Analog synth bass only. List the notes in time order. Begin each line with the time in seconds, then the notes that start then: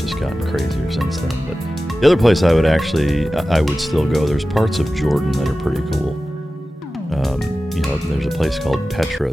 0.11 E2
1.60 E2
2.49 F#2
3.98 B2
4.27 F#2
4.86 D2
7.24 E2
8.73 G#2
9.03 E2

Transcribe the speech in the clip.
just gotten crazier since then. But the other place I would actually I would still go. There's parts of Jordan that are pretty cool. Um, you know, there's a place called Petra